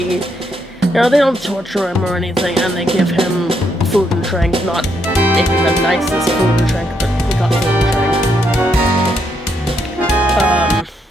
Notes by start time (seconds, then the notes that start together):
0.09 snare
0.21 snare, hi-hat pedal
0.40 snare
0.52 snare
0.82 hi-hat pedal, high tom
1.02 snare
1.13 snare
1.34 snare
1.44 snare, hi-hat pedal
1.76 snare
1.95 floor tom
2.06 hi-hat pedal
2.37 snare
2.57 snare
2.68 snare, hi-hat pedal
2.87 snare
2.99 high tom
3.18 snare
3.30 hi-hat pedal, high tom
3.50 snare
3.61 floor tom
3.81 floor tom
3.92 snare, hi-hat pedal
4.11 floor tom
4.23 snare
4.42 kick
4.53 snare, hi-hat pedal
4.73 snare
4.83 F2 E3 A3 E4 G4, kick, ride
5.04 A3 C4 E4 G4 A4 E5, ride
5.15 F#2 C4 E4 G4 A4 C5 G5, kick, hi-hat pedal, ride
5.34 snare, ride
5.46 F2 C4 E4 G4 A4 C5 G5, kick, ride
5.56 snare
5.67 snare
5.76 E2, kick, hi-hat pedal, ride
5.97 A#3 D4 E4 G4 D5
6.07 C2 D#3 G3 A#3 C4 D#4 G4 A#4 D#5, kick, ride
6.27 G3 A#3 C4 D#4 G4 A#4 D#5, snare, ride
6.39 A#1, hi-hat pedal
6.58 ride
6.69 F1 A3 D4 G4, kick, ride
7.00 G1, kick, hi-hat pedal, ride
7.20 kick, ride
7.31 A#1 F3 A#3, kick, ride
7.51 G3 D4 F4 G4 A#4 F5, snare
7.62 A1 G3 D4 F4 G4 A#4 D5 G5, kick, snare, hi-hat pedal, ride
7.81 kick, ride
7.92 G1 G3 D4 F4 G4 A#4 D5 G5, kick, ride
8.12 snare
8.23 A#1, kick, hi-hat pedal, ride
8.43 G3 D4 F4 G4 A#4 F5, ride
8.54 D#2 D#3 A#3 C#4 D#4 F#4 A#4 C#5 F#5, kick, ride
8.74 C#3 F#3 A#3 F#4 C#5 D#5 A#5, kick, crash
8.84 F#2, hi-hat pedal
8.96 snare
9.05 snare, ride
9.13 D2 E3 B3 C4 F#4, kick, ride
9.35 muted upright bass stroke
9.47 E2, kick, hi-hat pedal, ride
9.56 D2
9.67 C2, snare, ride
9.77 C#2 D#3 D#4 F4, kick, ride
9.98 G#3 C4 D#4 F4 G#4 C5 F5
10.08 C2 C3 F3 G#3 F4 C5 D#5 G#5, kick, hi-hat pedal, ride
10.29 snare, ride
10.38 D#2 C3 F3 G#3 F4 C5 D#5 G#5, kick, ride
10.70 G#1, kick, hi-hat pedal, ride